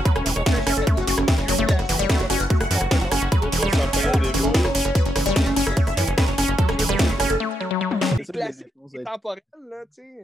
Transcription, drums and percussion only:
0.05 kick loud
0.05 closed hi-hat medium
0.16 cross-stick medium
0.16 closed hi-hat soft
0.26 open hi-hat loud
0.36 cross-stick soft
0.36 closed hi-hat soft
0.46 kick loud
0.46 snare loud
0.46 closed hi-hat medium
0.56 closed hi-hat soft
0.67 cross-stick medium
0.67 open hi-hat loud
0.87 kick loud
0.87 cross-stick soft
0.87 closed hi-hat medium
0.97 closed hi-hat soft
1.07 open hi-hat loud
1.18 cross-stick medium
1.18 closed hi-hat soft
1.28 kick loud
1.28 snare loud
1.28 closed hi-hat medium
1.38 cross-stick soft
1.38 closed hi-hat soft
1.48 open hi-hat loud
1.69 kick loud
1.69 closed hi-hat medium
1.79 cross-stick soft
1.79 closed hi-hat soft
1.89 open hi-hat loud
1.99 closed hi-hat soft
2.10 kick loud
2.10 cross-stick medium
2.10 snare loud
2.10 closed hi-hat medium
2.20 closed hi-hat soft
2.30 cross-stick soft
2.30 open hi-hat loud
2.40 closed hi-hat soft
2.50 kick loud
2.50 closed hi-hat medium
2.61 cross-stick medium
2.61 closed hi-hat soft
2.71 open hi-hat loud
2.81 cross-stick soft
2.81 closed hi-hat soft
2.91 kick loud
2.91 snare loud
2.91 closed hi-hat medium
3.01 closed hi-hat soft
3.12 cross-stick medium
3.12 open hi-hat loud
3.22 closed hi-hat soft
3.32 kick loud
3.32 cross-stick soft
3.32 closed hi-hat medium
3.42 closed hi-hat soft
3.52 open hi-hat loud
3.63 cross-stick medium
3.73 kick loud
3.73 snare loud
3.73 closed hi-hat medium
3.83 cross-stick soft
3.83 closed hi-hat soft
3.93 open hi-hat loud
4.03 closed hi-hat soft
4.14 kick loud
4.14 cross-stick medium
4.14 closed hi-hat medium
4.24 closed hi-hat soft
4.34 cross-stick soft
4.34 open hi-hat loud
4.44 closed hi-hat soft
4.54 kick loud
4.54 snare loud
4.54 closed hi-hat medium
4.65 cross-stick medium
4.65 closed hi-hat soft
4.75 open hi-hat loud
4.85 cross-stick soft
4.85 closed hi-hat soft
4.95 kick loud
4.95 closed hi-hat medium
5.05 closed hi-hat soft
5.16 cross-stick medium
5.16 open hi-hat loud
5.26 closed hi-hat soft
5.36 kick loud
5.36 cross-stick soft
5.36 snare loud
5.36 closed hi-hat loud
5.46 closed hi-hat soft
5.56 open hi-hat loud
5.67 cross-stick medium
5.67 closed hi-hat soft
5.77 kick loud
5.77 closed hi-hat medium
5.87 cross-stick soft
5.87 closed hi-hat soft
5.97 open hi-hat loud
6.07 closed hi-hat soft
6.18 kick loud
6.18 cross-stick medium
6.18 snare loud
6.18 closed hi-hat loud
6.28 closed hi-hat soft
6.38 cross-stick soft
6.38 open hi-hat loud
6.59 kick loud
6.59 closed hi-hat medium
6.69 cross-stick medium
6.69 closed hi-hat soft
6.79 open hi-hat loud
6.89 cross-stick soft
6.89 closed hi-hat soft
6.99 kick loud
6.99 snare loud
6.99 closed hi-hat loud
7.10 closed hi-hat soft
7.20 cross-stick medium
7.20 open hi-hat loud
7.30 closed hi-hat soft
7.91 high tom medium
8.01 snare medium
8.12 mid tom medium

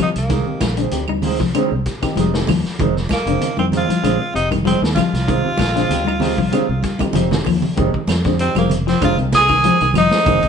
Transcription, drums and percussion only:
0.00 claves medium
0.16 closed hi-hat medium
0.29 kick medium
0.29 snare soft
0.29 closed hi-hat medium
0.29 high conga soft
0.29 low conga medium
0.61 kick medium
0.61 snare medium
0.61 closed hi-hat medium
0.61 high conga medium
0.61 claves medium
0.77 closed hi-hat medium
0.91 closed hi-hat medium
0.91 high conga soft
1.08 high conga medium
1.08 claves medium
1.22 open hi-hat medium
1.22 low conga medium
1.39 kick medium
1.39 snare soft
1.53 closed hi-hat medium
1.53 high conga soft
1.53 claves medium
1.86 kick medium
1.86 snare soft
1.86 closed hi-hat medium
2.02 kick medium
2.02 snare soft
2.02 closed hi-hat soft
2.02 claves medium
2.16 closed hi-hat medium
2.16 high conga medium
2.34 snare medium
2.47 kick medium
2.47 snare soft
2.47 open hi-hat medium
2.47 high conga medium
2.47 low conga medium
2.47 claves medium
2.65 snare soft
2.79 kick medium
2.79 closed hi-hat medium
2.79 high conga soft
2.79 low conga medium
2.96 snare soft
3.09 kick medium
3.09 snare medium
3.09 closed hi-hat soft
3.09 high conga medium
3.09 claves medium
3.27 closed hi-hat medium
3.41 closed hi-hat medium
3.41 high conga soft
3.41 low conga medium
3.57 high conga medium
3.57 claves medium
3.72 closed hi-hat soft
3.72 low conga medium
3.88 closed hi-hat soft
3.88 high conga medium
4.04 closed hi-hat medium
4.04 claves medium
4.36 closed hi-hat soft
4.51 kick medium
4.51 closed hi-hat soft
4.51 high conga medium
4.51 claves medium
4.65 closed hi-hat medium
4.65 high conga medium
4.84 snare medium
4.96 kick medium
4.96 snare soft
4.96 closed hi-hat soft
4.96 high conga loud
4.96 low conga medium
4.96 claves medium
5.14 snare soft
5.14 closed hi-hat medium
5.27 kick medium
5.27 closed hi-hat medium
5.27 high conga soft
5.57 kick medium
5.57 snare medium
5.57 closed hi-hat medium
5.57 high conga medium
5.57 claves medium
5.77 snare soft
5.77 closed hi-hat medium
5.89 closed hi-hat medium
5.89 high conga soft
5.89 low conga medium
6.05 high conga medium
6.05 claves medium
6.20 snare soft
6.20 open hi-hat medium
6.20 low conga medium
6.37 kick medium
6.37 high conga medium
6.52 closed hi-hat medium
6.52 high conga soft
6.52 claves medium
6.83 kick medium
6.83 snare soft
6.83 closed hi-hat medium
6.83 high conga medium
6.99 kick medium
6.99 closed hi-hat medium
6.99 high conga medium
6.99 claves medium
7.13 closed hi-hat medium
7.13 low conga medium
7.31 snare medium
7.31 low conga medium
7.45 kick medium
7.45 open hi-hat medium
7.45 low conga medium
7.45 claves medium
7.62 low conga medium
7.77 kick medium
7.77 closed hi-hat medium
7.77 high conga soft
7.94 kick medium
8.07 snare medium
8.07 closed hi-hat medium
8.07 high conga medium
8.07 claves medium
8.24 kick medium
8.24 snare soft
8.24 closed hi-hat soft
8.39 closed hi-hat medium
8.39 high conga soft
8.55 closed hi-hat soft
8.55 high conga medium
8.55 claves medium
8.70 closed hi-hat medium
8.70 low conga medium
8.88 snare soft
8.88 closed hi-hat soft
9.01 kick medium
9.01 closed hi-hat medium
9.01 high conga soft
9.01 claves medium
9.18 closed hi-hat soft
9.32 kick medium
9.32 snare medium
9.32 closed hi-hat medium
9.32 high conga medium
9.49 kick medium
9.49 snare soft
9.49 claves medium
9.64 closed hi-hat medium
9.81 closed hi-hat soft
9.94 closed hi-hat medium
9.94 high conga medium
9.94 low conga medium
9.94 claves medium
10.11 snare medium
10.25 kick loud
10.25 closed hi-hat medium
10.25 high conga soft
10.43 kick medium
10.43 closed hi-hat soft

